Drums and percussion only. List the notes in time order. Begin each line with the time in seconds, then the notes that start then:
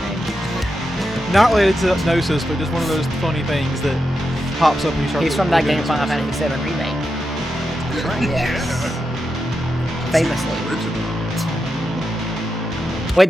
0.27 snare, china
0.62 kick
1.00 snare
1.16 high tom
1.34 mid tom
1.52 floor tom
13.09 kick, china, crash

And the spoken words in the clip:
name. Not related to Gnosis, but just one of those funny things that pops up when you start. He's from that game at kind Final of Fantasy stuff. VII remake. That's Yeah, right. Yes. Yeah. Should see him in the Famously. original. Mhm. Wait,